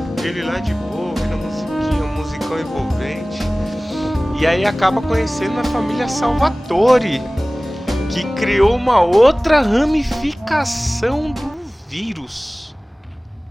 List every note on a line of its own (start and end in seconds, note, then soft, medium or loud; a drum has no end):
0.00 0.53 D#3 medium
0.00 0.54 F3 medium
0.00 0.54 A#3 medium
0.00 0.12 C4 medium
0.00 0.54 C4 loud
0.00 0.14 D#4 medium
0.05 0.24 G#2 medium
0.17 0.39 D4 medium
0.17 snare loud
0.17 ride medium
0.42 0.70 A#3 medium
0.42 0.64 C4 medium
0.42 ride medium
0.55 0.74 G#2 medium
0.66 1.17 G#3 medium
0.66 0.88 D4 medium
0.66 kick loud
0.66 ride medium
0.79 1.14 D#3 medium
0.79 1.15 F3 medium
0.79 1.15 A#3 medium
0.79 1.15 C4 medium
0.90 1.13 C4 medium
0.90 ride medium
1.15 1.36 F1 loud
1.15 1.41 G#3 medium
1.15 1.38 D4 medium
1.15 snare loud
1.15 ride medium
1.29 1.99 D#3 medium
1.29 2.00 F3 medium
1.29 2.00 A#3 medium
1.29 2.00 C4 medium
1.40 1.70 G#3 loud
1.40 1.63 D4 medium
1.40 ride medium
1.65 1.88 C4 medium
1.65 1.95 D#4 loud
1.65 ride medium
1.79 1.88 G#1 medium
1.90 2.10 G#1 medium
1.90 2.13 D4 medium
1.90 2.68 D4 medium
1.90 kick loud
1.90 ride medium
2.14 2.37 D#4 medium
2.14 kick medium
2.14 ride medium
2.28 2.47 G#2 medium
2.39 2.62 D4 medium
2.39 snare loud
2.39 ride medium
2.53 2.80 D#3 medium
2.53 2.80 F3 medium
2.53 2.80 A#3 medium
2.53 2.80 C4 medium
2.65 2.88 C4 medium
2.65 2.95 C4 medium
2.65 ride medium
2.78 2.97 G#2 loud
2.90 3.35 D#3 medium
2.90 3.35 F3 medium
2.90 3.42 G#3 medium
2.90 3.35 A#3 medium
2.90 3.35 C4 medium
2.90 3.12 D4 medium
2.90 kick loud
2.90 ride medium
3.15 3.38 C4 medium
3.15 ride medium
3.40 3.59 F1 loud
3.40 3.94 G#3 medium
3.40 3.62 D4 medium
3.40 snare loud
3.40 ride medium
3.53 3.79 D#3 medium
3.53 3.79 F3 medium
3.53 3.79 A#3 medium
3.53 3.80 C4 medium
3.66 3.88 D4 medium
3.66 ride medium
3.90 4.08 D#3 medium
3.90 4.08 F3 medium
3.90 4.08 A#3 medium
3.90 4.12 C4 medium
3.90 4.08 C4 medium
3.90 4.16 D#4 loud
3.90 ride medium
4.03 4.12 G1 medium
4.15 4.34 F1 medium
4.15 4.32 C3 medium
4.15 4.32 F3 medium
4.15 4.33 G#3 medium
4.15 4.33 C4 medium
4.15 4.63 D4 medium
4.15 4.37 D4 medium
4.15 kick medium
4.15 ride medium
4.39 5.01 C3 medium
4.39 5.01 F3 medium
4.39 5.01 G#3 medium
4.39 5.01 C4 loud
4.39 4.62 D#4 medium
4.39 kick medium
4.39 snare soft
4.39 ride medium
4.53 4.71 F2 medium
4.64 4.87 D4 medium
4.64 snare loud
4.64 ride medium
4.89 5.12 C4 medium
4.89 4.96 C4 medium
4.89 ride medium
5.02 5.21 F2 loud
5.02 5.29 D#4 medium
5.14 5.36 D4 medium
5.14 kick loud
5.14 snare soft
5.14 ride medium
5.26 5.62 C3 medium
5.26 5.62 F3 medium
5.26 5.62 G#3 medium
5.26 5.62 C4 medium
5.26 6.02 D4 loud
5.39 5.61 C4 medium
5.39 ride medium
5.64 5.83 D2 loud
5.64 5.86 D4 medium
5.64 snare loud
5.64 ride medium
5.76 6.38 C3 medium
5.76 6.38 F3 medium
5.76 6.39 G#3 medium
5.76 6.39 C4 medium
5.88 6.11 D4 medium
5.88 ride medium
6.00 6.17 C4 loud
6.13 6.36 C4 medium
6.13 6.39 D4 loud
6.13 ride medium
6.26 6.36 F1 medium
6.38 6.57 D2 loud
6.38 6.51 C4 medium
6.38 6.60 D4 medium
6.38 kick loud
6.38 ride medium
6.63 7.40 A3 medium
6.63 6.86 D#4 medium
6.63 ride medium
6.75 6.94 D3 medium
6.88 7.11 D4 medium
6.88 snare loud
6.88 ride medium
6.98 7.26 D3 medium
6.98 7.26 F#3 medium
6.98 7.26 A3 medium
6.98 7.26 C4 medium
7.13 7.36 C4 medium
7.13 ride medium
7.25 7.44 D3 medium
7.36 7.81 D3 medium
7.36 7.81 F#3 medium
7.36 7.87 F#3 medium
7.36 7.81 A3 medium
7.36 7.81 C4 medium
7.36 7.60 D4 medium
7.36 kick loud
7.36 snare soft
7.36 ride medium
7.63 7.85 C4 medium
7.63 ride medium
7.87 8.07 C2 loud
7.87 8.14 G3 medium
7.87 8.10 D4 medium
7.87 snare loud
7.87 ride medium
7.98 8.26 D3 medium
7.98 8.26 F#3 medium
7.98 8.26 A3 medium
7.98 8.26 C4 medium
8.12 8.37 F#3 medium
8.12 8.35 D4 medium
8.12 ride medium
8.23 8.59 C4 loud
8.36 8.55 D3 medium
8.36 8.55 F#3 medium
8.36 8.61 G3 medium
8.36 8.55 A3 medium
8.36 8.60 C4 medium
8.36 8.55 C4 loud
8.36 ride medium
8.50 8.59 A1 medium
8.62 8.72 G1 medium
8.62 8.89 G3 medium
8.62 kick medium
8.62 closed hi-hat medium
8.87 9.06 D2 medium
8.87 9.14 A3 medium
8.87 kick medium
8.87 closed hi-hat medium
9.12 9.21 G1 medium
9.12 9.61 A#3 medium
9.12 snare loud
9.12 closed hi-hat medium
9.25 9.75 G1 medium
9.37 kick medium
9.37 closed hi-hat medium
9.62 10.08 A#3 medium
9.62 closed hi-hat medium
9.75 10.12 F#1 medium
9.87 closed hi-hat medium
10.11 10.22 A#3 medium
10.11 snare loud
10.11 closed hi-hat medium
10.25 10.62 G2 medium
10.37 10.64 A3 medium
10.37 closed hi-hat medium
10.62 10.87 A#3 medium
10.62 closed hi-hat medium
10.74 11.12 A#1 medium
10.86 11.40 A#3 medium
10.86 kick medium
10.86 closed hi-hat medium
11.11 kick medium
11.11 closed hi-hat medium
11.25 11.43 G1 medium
11.36 11.54 D4 loud
11.36 snare loud
11.36 closed hi-hat medium